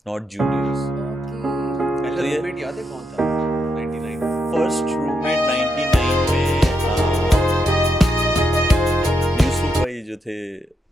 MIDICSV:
0, 0, Header, 1, 5, 480
1, 0, Start_track
1, 0, Key_signature, -4, "minor"
1, 0, Tempo, 692841
1, 274, Time_signature, 4, 2, 24, 8
1, 6819, End_track
2, 0, Start_track
2, 0, Title_t, "Violin section"
2, 0, Program_c, 0, 48
2, 3634, Note_on_c, 0, 75, 80
2, 3968, Note_off_c, 0, 75, 0
2, 3993, Note_on_c, 0, 75, 80
2, 4105, Note_off_c, 0, 75, 0
2, 4112, Note_on_c, 0, 72, 99
2, 4352, Note_off_c, 0, 72, 0
2, 4358, Note_on_c, 0, 70, 82
2, 5074, Note_off_c, 0, 70, 0
2, 5076, Note_on_c, 0, 72, 86
2, 5314, Note_off_c, 0, 72, 0
2, 5320, Note_on_c, 0, 75, 87
2, 5539, Note_off_c, 0, 75, 0
2, 5562, Note_on_c, 0, 75, 96
2, 5891, Note_off_c, 0, 75, 0
2, 5918, Note_on_c, 0, 75, 90
2, 6026, Note_off_c, 0, 75, 0
2, 6032, Note_on_c, 0, 72, 90
2, 6271, Note_off_c, 0, 72, 0
2, 6276, Note_on_c, 0, 70, 79
2, 6819, Note_off_c, 0, 70, 0
2, 6819, End_track
3, 0, Start_track
3, 0, Title_t, "Grand piano"
3, 0, Program_c, 1, 0
3, 271, Note_on_c, 1, 61, 62
3, 273, Note_on_c, 1, 49, 51
3, 274, Note_on_c, 1, 37, 51
3, 274, Note_on_c, 1, 65, 55
3, 276, Note_on_c, 1, 68, 66
3, 421, Control_c, 1, 64, 127
3, 818, Note_off_c, 1, 61, 0
3, 819, Note_off_c, 1, 65, 0
3, 820, Note_off_c, 1, 68, 0
3, 995, Note_on_c, 1, 61, 52
3, 998, Note_on_c, 1, 65, 49
3, 1001, Note_on_c, 1, 68, 58
3, 1176, Note_off_c, 1, 61, 0
3, 1177, Note_off_c, 1, 65, 0
3, 1179, Note_off_c, 1, 68, 0
3, 1240, Note_on_c, 1, 65, 59
3, 1241, Note_on_c, 1, 61, 57
3, 1246, Note_on_c, 1, 68, 67
3, 1964, Note_off_c, 1, 61, 0
3, 1964, Note_off_c, 1, 65, 0
3, 1967, Note_off_c, 1, 68, 0
3, 2165, Note_off_c, 1, 49, 0
3, 2166, Note_off_c, 1, 37, 0
3, 2201, Control_c, 1, 64, 0
3, 2204, Note_on_c, 1, 58, 66
3, 2205, Note_on_c, 1, 63, 60
3, 2206, Note_on_c, 1, 39, 55
3, 2207, Note_on_c, 1, 51, 55
3, 2208, Note_on_c, 1, 67, 68
3, 2330, Control_c, 1, 64, 127
3, 2744, Note_off_c, 1, 58, 0
3, 2745, Note_off_c, 1, 63, 0
3, 2746, Note_off_c, 1, 67, 0
3, 2916, Note_on_c, 1, 58, 55
3, 2919, Note_on_c, 1, 63, 51
3, 2922, Note_on_c, 1, 67, 58
3, 3097, Note_off_c, 1, 58, 0
3, 3098, Note_off_c, 1, 63, 0
3, 3100, Note_off_c, 1, 67, 0
3, 3154, Note_on_c, 1, 58, 65
3, 3157, Note_on_c, 1, 63, 58
3, 3161, Note_on_c, 1, 67, 72
3, 3400, Note_on_c, 1, 82, 52
3, 3508, Note_off_c, 1, 82, 0
3, 3521, Note_on_c, 1, 80, 50
3, 3629, Note_off_c, 1, 80, 0
3, 3633, Note_on_c, 1, 79, 51
3, 3856, Note_off_c, 1, 79, 0
3, 3872, Note_on_c, 1, 77, 54
3, 3880, Note_off_c, 1, 58, 0
3, 3882, Note_off_c, 1, 63, 0
3, 3884, Note_off_c, 1, 67, 0
3, 4091, Note_off_c, 1, 39, 0
3, 4092, Note_off_c, 1, 51, 0
3, 4095, Note_off_c, 1, 77, 0
3, 4109, Note_on_c, 1, 63, 83
3, 4114, Note_on_c, 1, 65, 78
3, 4116, Note_on_c, 1, 68, 93
3, 4120, Control_c, 1, 64, 0
3, 4224, Control_c, 1, 64, 127
3, 4292, Note_off_c, 1, 63, 0
3, 4295, Note_off_c, 1, 65, 0
3, 4296, Note_off_c, 1, 68, 0
3, 4354, Note_on_c, 1, 63, 63
3, 4356, Note_on_c, 1, 65, 55
3, 4361, Note_on_c, 1, 68, 69
3, 4535, Note_off_c, 1, 63, 0
3, 4536, Note_off_c, 1, 65, 0
3, 4538, Note_off_c, 1, 68, 0
3, 4593, Note_on_c, 1, 63, 65
3, 4595, Note_on_c, 1, 65, 57
3, 4596, Note_on_c, 1, 67, 71
3, 4774, Note_off_c, 1, 63, 0
3, 4775, Note_off_c, 1, 65, 0
3, 4776, Note_off_c, 1, 67, 0
3, 4835, Note_on_c, 1, 63, 59
3, 4837, Note_on_c, 1, 65, 59
3, 4842, Note_on_c, 1, 68, 69
3, 5015, Note_off_c, 1, 63, 0
3, 5016, Note_off_c, 1, 65, 0
3, 5019, Note_off_c, 1, 68, 0
3, 5074, Note_on_c, 1, 63, 85
3, 5078, Note_on_c, 1, 65, 75
3, 5080, Note_on_c, 1, 68, 92
3, 5255, Note_off_c, 1, 63, 0
3, 5256, Note_off_c, 1, 65, 0
3, 5257, Note_off_c, 1, 68, 0
3, 5313, Note_on_c, 1, 63, 65
3, 5318, Note_on_c, 1, 65, 58
3, 5319, Note_on_c, 1, 67, 73
3, 5494, Note_off_c, 1, 63, 0
3, 5497, Note_off_c, 1, 65, 0
3, 5497, Note_off_c, 1, 67, 0
3, 5555, Note_on_c, 1, 63, 64
3, 5556, Note_on_c, 1, 65, 59
3, 5558, Note_on_c, 1, 68, 74
3, 5735, Note_off_c, 1, 63, 0
3, 5735, Note_off_c, 1, 65, 0
3, 5736, Note_off_c, 1, 68, 0
3, 5798, Note_on_c, 1, 65, 64
3, 5799, Note_on_c, 1, 63, 70
3, 5805, Note_on_c, 1, 68, 75
3, 5976, Note_off_c, 1, 63, 0
3, 5976, Note_off_c, 1, 65, 0
3, 5979, Note_off_c, 1, 68, 0
3, 6034, Note_on_c, 1, 63, 90
3, 6038, Note_on_c, 1, 68, 97
3, 6039, Note_on_c, 1, 65, 82
3, 6214, Note_off_c, 1, 63, 0
3, 6216, Note_off_c, 1, 68, 0
3, 6217, Note_off_c, 1, 65, 0
3, 6274, Note_on_c, 1, 63, 64
3, 6280, Note_on_c, 1, 65, 61
3, 6282, Note_on_c, 1, 68, 70
3, 6454, Note_off_c, 1, 63, 0
3, 6457, Note_off_c, 1, 65, 0
3, 6458, Note_off_c, 1, 68, 0
3, 6508, Note_on_c, 1, 63, 62
3, 6511, Note_on_c, 1, 65, 56
3, 6514, Note_on_c, 1, 68, 73
3, 6691, Note_off_c, 1, 63, 0
3, 6692, Note_off_c, 1, 65, 0
3, 6694, Note_off_c, 1, 68, 0
3, 6753, Note_on_c, 1, 63, 60
3, 6759, Note_on_c, 1, 65, 59
3, 6760, Note_on_c, 1, 68, 74
3, 6819, Note_off_c, 1, 63, 0
3, 6819, Note_off_c, 1, 65, 0
3, 6819, Note_off_c, 1, 68, 0
3, 6819, End_track
4, 0, Start_track
4, 0, Title_t, "Picked electric bass"
4, 0, Program_c, 2, 34
4, 4112, Note_on_c, 2, 29, 83
4, 4309, Note_off_c, 2, 29, 0
4, 4352, Note_on_c, 2, 29, 82
4, 4549, Note_off_c, 2, 29, 0
4, 4590, Note_on_c, 2, 29, 94
4, 4787, Note_off_c, 2, 29, 0
4, 4830, Note_on_c, 2, 29, 84
4, 5027, Note_off_c, 2, 29, 0
4, 5073, Note_on_c, 2, 29, 90
4, 5269, Note_off_c, 2, 29, 0
4, 5307, Note_on_c, 2, 29, 75
4, 5505, Note_off_c, 2, 29, 0
4, 5551, Note_on_c, 2, 34, 84
4, 5748, Note_off_c, 2, 34, 0
4, 5788, Note_on_c, 2, 28, 84
4, 5986, Note_off_c, 2, 28, 0
4, 6031, Note_on_c, 2, 29, 90
4, 6228, Note_off_c, 2, 29, 0
4, 6271, Note_on_c, 2, 29, 87
4, 6467, Note_off_c, 2, 29, 0
4, 6509, Note_on_c, 2, 29, 86
4, 6706, Note_off_c, 2, 29, 0
4, 6752, Note_on_c, 2, 29, 81
4, 6819, Note_off_c, 2, 29, 0
4, 6819, End_track
5, 0, Start_track
5, 0, Title_t, "Drums"
5, 4110, Note_on_c, 9, 49, 81
5, 4111, Note_on_c, 9, 36, 109
5, 4112, Note_on_c, 9, 82, 66
5, 4179, Note_off_c, 9, 49, 0
5, 4181, Note_off_c, 9, 36, 0
5, 4181, Note_off_c, 9, 82, 0
5, 4229, Note_on_c, 9, 82, 46
5, 4298, Note_off_c, 9, 82, 0
5, 4346, Note_on_c, 9, 42, 63
5, 4351, Note_on_c, 9, 82, 45
5, 4415, Note_off_c, 9, 42, 0
5, 4421, Note_off_c, 9, 82, 0
5, 4473, Note_on_c, 9, 82, 45
5, 4543, Note_off_c, 9, 82, 0
5, 4589, Note_on_c, 9, 82, 55
5, 4590, Note_on_c, 9, 36, 100
5, 4590, Note_on_c, 9, 38, 90
5, 4594, Note_on_c, 9, 42, 68
5, 4658, Note_off_c, 9, 82, 0
5, 4659, Note_off_c, 9, 36, 0
5, 4660, Note_off_c, 9, 38, 0
5, 4663, Note_off_c, 9, 42, 0
5, 4708, Note_on_c, 9, 82, 50
5, 4777, Note_off_c, 9, 82, 0
5, 4828, Note_on_c, 9, 82, 45
5, 4829, Note_on_c, 9, 42, 70
5, 4898, Note_off_c, 9, 82, 0
5, 4899, Note_off_c, 9, 42, 0
5, 4946, Note_on_c, 9, 82, 47
5, 5015, Note_off_c, 9, 82, 0
5, 5064, Note_on_c, 9, 82, 64
5, 5070, Note_on_c, 9, 36, 102
5, 5071, Note_on_c, 9, 42, 68
5, 5133, Note_off_c, 9, 82, 0
5, 5139, Note_off_c, 9, 36, 0
5, 5140, Note_off_c, 9, 42, 0
5, 5183, Note_on_c, 9, 82, 43
5, 5252, Note_off_c, 9, 82, 0
5, 5307, Note_on_c, 9, 42, 50
5, 5376, Note_off_c, 9, 42, 0
5, 5434, Note_on_c, 9, 82, 46
5, 5503, Note_off_c, 9, 82, 0
5, 5546, Note_on_c, 9, 38, 90
5, 5548, Note_on_c, 9, 42, 75
5, 5551, Note_on_c, 9, 36, 103
5, 5552, Note_on_c, 9, 82, 67
5, 5616, Note_off_c, 9, 38, 0
5, 5617, Note_off_c, 9, 42, 0
5, 5620, Note_off_c, 9, 36, 0
5, 5621, Note_off_c, 9, 82, 0
5, 5667, Note_on_c, 9, 82, 48
5, 5737, Note_off_c, 9, 82, 0
5, 5790, Note_on_c, 9, 42, 70
5, 5790, Note_on_c, 9, 43, 53
5, 5790, Note_on_c, 9, 82, 47
5, 5859, Note_off_c, 9, 42, 0
5, 5859, Note_off_c, 9, 43, 0
5, 5859, Note_off_c, 9, 82, 0
5, 5912, Note_on_c, 9, 82, 42
5, 5981, Note_off_c, 9, 82, 0
5, 6028, Note_on_c, 9, 82, 63
5, 6030, Note_on_c, 9, 36, 111
5, 6030, Note_on_c, 9, 42, 81
5, 6097, Note_off_c, 9, 82, 0
5, 6099, Note_off_c, 9, 36, 0
5, 6099, Note_off_c, 9, 42, 0
5, 6142, Note_on_c, 9, 82, 49
5, 6211, Note_off_c, 9, 82, 0
5, 6265, Note_on_c, 9, 82, 49
5, 6267, Note_on_c, 9, 42, 61
5, 6334, Note_off_c, 9, 82, 0
5, 6336, Note_off_c, 9, 42, 0
5, 6385, Note_on_c, 9, 82, 42
5, 6454, Note_off_c, 9, 82, 0
5, 6504, Note_on_c, 9, 82, 57
5, 6510, Note_on_c, 9, 36, 97
5, 6510, Note_on_c, 9, 38, 92
5, 6514, Note_on_c, 9, 42, 66
5, 6573, Note_off_c, 9, 82, 0
5, 6579, Note_off_c, 9, 36, 0
5, 6580, Note_off_c, 9, 38, 0
5, 6583, Note_off_c, 9, 42, 0
5, 6626, Note_on_c, 9, 82, 51
5, 6695, Note_off_c, 9, 82, 0
5, 6750, Note_on_c, 9, 82, 47
5, 6753, Note_on_c, 9, 42, 75
5, 6819, Note_off_c, 9, 42, 0
5, 6819, Note_off_c, 9, 82, 0
5, 6819, End_track
0, 0, End_of_file